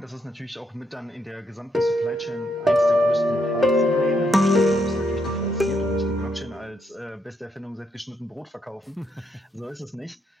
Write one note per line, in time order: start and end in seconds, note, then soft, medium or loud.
1.75 4.57 D#3 medium
1.75 2.72 A#4 medium
2.12 5.67 F4 medium
2.12 7.35 G4 medium
2.23 5.66 A#3 medium
2.67 3.65 D5 medium
3.63 4.58 C5 medium
4.34 7.84 G3 medium
4.55 7.35 D#2 medium
4.55 6.83 A#4 medium
4.64 7.34 G3 medium
4.81 7.34 A#4 medium
5.16 7.33 D4 medium
5.60 9.13 G4 soft